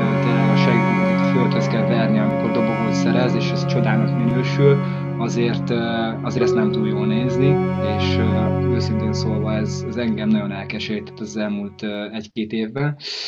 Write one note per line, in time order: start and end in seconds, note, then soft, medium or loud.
0.00 6.39 C#3 medium
0.00 1.61 F#3 loud
0.00 6.40 F#3 medium
0.00 5.87 C#4 medium
0.00 6.42 C#4 medium
0.00 6.45 F4 medium
0.00 6.41 C#5 medium
1.60 2.13 G3 medium
2.14 3.21 F#3 loud
3.20 4.29 F3 medium
4.27 5.34 F#3 medium
6.40 10.15 F#2 medium
6.40 10.14 C#3 medium
6.40 10.16 F#3 medium
6.40 10.15 F#4 soft
6.40 10.17 F#4 medium
6.57 10.32 C#5 medium
6.72 10.47 F#5 medium